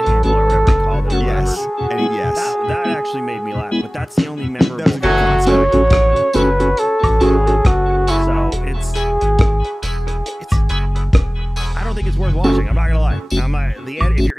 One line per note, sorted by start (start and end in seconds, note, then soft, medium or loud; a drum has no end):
0.00 0.24 A4 loud
0.06 0.23 A1 medium
0.06 0.13 F#2 medium
0.06 0.13 C#3 medium
0.06 closed hi-hat medium
0.23 0.64 G#1 medium
0.23 0.33 A3 medium
0.23 0.33 C#4 medium
0.23 0.33 F#4 medium
0.23 1.02 A4 loud
0.23 closed hi-hat medium
0.50 0.56 F#2 medium
0.50 0.56 C#3 medium
0.50 closed hi-hat medium
0.67 1.51 F#1 medium
0.67 kick loud
0.67 cross-stick loud
0.67 closed hi-hat medium
0.94 0.99 F#2 medium
0.94 0.99 C#3 medium
1.07 1.14 G#4 medium
1.07 closed hi-hat medium
1.12 1.20 A3 medium
1.12 1.20 C#4 medium
1.12 1.20 F#4 medium
1.12 1.56 F#4 medium
1.37 1.43 F#2 medium
1.37 1.43 C#3 medium
1.57 4.13 G#4 medium
1.80 1.86 E2 medium
1.80 1.86 B2 medium
1.98 2.07 G#3 medium
1.98 2.07 B3 medium
1.98 2.07 E4 medium
2.24 2.30 E2 medium
2.24 2.30 B2 medium
2.67 2.73 E2 medium
2.67 2.73 B2 medium
2.84 2.93 G#3 medium
2.84 2.93 B3 medium
2.84 2.94 E4 medium
3.54 3.61 E2 medium
3.54 3.61 B2 medium
3.71 3.81 G#3 medium
3.71 3.81 B3 medium
3.71 3.81 E4 medium
3.97 4.04 E2 medium
3.97 4.04 B2 medium
4.18 snare medium
4.42 4.48 E2 medium
4.42 4.48 B2 medium
4.59 4.68 G#3 medium
4.59 4.68 B3 medium
4.59 4.68 E4 medium
4.59 snare medium
4.85 4.91 E2 medium
4.85 4.91 B2 medium
4.85 snare medium
5.02 5.69 F#1 loud
5.02 5.38 F#3 loud
5.02 5.38 A3 loud
5.02 5.38 C#4 loud
5.02 5.38 F#4 loud
5.02 crash medium
5.06 5.51 F#4 loud
5.29 5.35 F#2 medium
5.29 5.35 C#3 medium
5.46 5.55 A3 medium
5.46 5.55 C#4 medium
5.46 5.61 C#4 medium
5.46 5.55 F#4 medium
5.46 5.61 F#4 medium
5.46 5.61 A4 medium
5.46 6.37 C#5 loud
5.46 closed hi-hat medium
5.46 tambourine medium
5.72 5.89 A1 loud
5.72 5.78 F#2 medium
5.72 5.78 C#3 medium
5.72 5.81 C#4 medium
5.72 5.80 F#4 medium
5.72 5.80 A4 medium
5.72 closed hi-hat medium
5.90 6.14 A1 loud
5.90 kick loud
5.90 cross-stick loud
5.90 closed hi-hat loud
6.16 6.22 F#2 medium
6.16 6.22 C#3 medium
6.16 closed hi-hat medium
6.33 6.74 F#1 medium
6.33 6.42 A3 medium
6.33 6.42 C#4 medium
6.33 6.48 C#4 medium
6.33 6.43 F#4 medium
6.33 6.49 F#4 medium
6.33 6.49 A4 loud
6.33 6.81 B4 loud
6.33 closed hi-hat medium
6.33 tambourine medium
6.60 6.68 C#4 medium
6.60 6.68 F#4 medium
6.60 6.67 A4 medium
6.60 closed hi-hat medium
6.77 7.24 A4 loud
6.77 closed hi-hat medium
7.02 7.20 A1 medium
7.02 7.09 F#2 medium
7.02 7.09 C#3 medium
7.02 kick medium
7.02 closed hi-hat medium
7.02 high woodblock medium
7.20 7.61 G#1 medium
7.20 7.29 A3 medium
7.20 7.29 C#4 medium
7.20 7.35 C#4 medium
7.20 7.29 F#4 medium
7.20 7.35 F#4 medium
7.20 7.68 G#4 medium
7.20 7.35 A4 medium
7.20 closed hi-hat medium
7.20 tambourine soft
7.45 7.52 F#2 medium
7.45 7.52 C#3 medium
7.45 7.55 C#4 medium
7.45 7.55 F#4 medium
7.45 7.54 A4 medium
7.45 closed hi-hat medium
7.65 8.48 F#1 loud
7.65 8.12 F#4 loud
7.65 kick loud
7.65 cross-stick loud
7.65 closed hi-hat loud
7.90 7.96 F#2 medium
7.90 7.96 C#3 medium
8.07 8.16 A3 medium
8.07 8.16 C#4 medium
8.07 8.22 C#4 loud
8.07 8.53 E4 medium
8.07 8.16 F#4 medium
8.07 8.22 F#4 medium
8.07 8.22 A4 loud
8.07 closed hi-hat medium
8.07 tambourine medium
8.33 8.39 C#3 medium
8.33 8.42 C#4 medium
8.33 8.42 F#4 medium
8.33 8.42 A4 medium
8.52 9.17 E1 loud
8.52 closed hi-hat loud
8.76 8.83 E2 medium
8.76 8.83 B2 medium
8.94 9.03 G#3 medium
8.94 9.03 B3 medium
8.94 9.09 B3 medium
8.94 9.03 E4 medium
8.94 9.09 E4 medium
8.94 9.10 G#4 medium
8.94 9.83 G#4 medium
8.94 closed hi-hat medium
8.94 tambourine medium
9.20 9.37 G#1 medium
9.20 9.27 E2 medium
9.20 9.27 B2 medium
9.20 9.29 B3 medium
9.20 9.29 E4 medium
9.20 9.29 G#4 medium
9.20 closed hi-hat medium
9.39 9.62 G#1 loud
9.39 kick loud
9.39 cross-stick loud
9.39 closed hi-hat medium
9.65 closed hi-hat medium
9.82 10.22 E1 medium
9.82 9.91 G#3 medium
9.82 9.96 B3 medium
9.82 9.91 B3 medium
9.82 9.97 E4 medium
9.82 9.91 E4 medium
9.82 9.97 G#4 medium
9.82 closed hi-hat medium
9.82 tambourine medium
10.08 10.16 B3 soft
10.08 10.16 E4 medium
10.08 10.16 G#4 medium
10.08 closed hi-hat medium
10.26 closed hi-hat loud
10.52 10.68 G#1 loud
10.52 kick medium
10.52 closed hi-hat medium
10.52 high woodblock medium
10.69 11.09 F#1 loud
10.69 10.78 G#3 medium
10.69 10.83 B3 medium
10.69 10.78 B3 medium
10.69 10.84 E4 medium
10.69 10.78 E4 medium
10.69 10.84 G#4 loud
10.69 closed hi-hat medium
10.69 tambourine soft
10.95 11.01 B2 medium
10.95 11.03 B3 medium
10.95 11.03 E4 medium
10.95 11.03 G#4 medium
10.95 closed hi-hat medium
11.13 11.96 E1 medium
11.13 kick loud
11.13 cross-stick loud
11.13 closed hi-hat loud
11.39 11.45 E2 medium
11.39 11.45 B2 medium
11.56 11.65 G#3 medium
11.56 11.70 B3 medium
11.56 11.65 B3 medium
11.56 11.71 E4 medium
11.56 11.65 E4 medium
11.56 11.71 G#4 medium
11.56 open hi-hat medium
11.56 tambourine medium
11.82 11.88 E2 medium
11.82 11.88 B2 medium
11.82 11.90 B3 medium
11.82 11.90 E4 medium
11.82 11.89 G#4 medium
12.01 12.65 F#1 loud
12.26 12.32 F#2 medium
12.26 12.32 C#3 medium
12.44 12.52 A3 medium
12.44 12.52 C#4 medium
12.44 12.58 C#4 medium
12.44 12.52 F#4 medium
12.44 12.58 F#4 medium
12.44 12.58 A4 medium
12.44 tambourine medium
12.70 12.86 A1 medium
12.70 12.75 F#2 medium
12.70 12.75 C#3 medium
12.88 13.10 A1 loud
13.12 13.18 F#2 medium
13.12 13.18 C#3 medium
13.30 13.70 F#1 medium
13.30 13.39 A3 medium
13.30 13.40 C#4 medium
13.30 13.40 F#4 medium
13.30 tambourine medium
14.00 14.16 A1 loud
14.00 14.06 F#2 medium
14.00 14.06 C#3 medium
14.00 high woodblock medium
14.18 14.30 G#1 medium
14.18 14.26 A3 medium
14.18 14.26 C#4 medium
14.18 14.27 F#4 medium
14.18 tambourine soft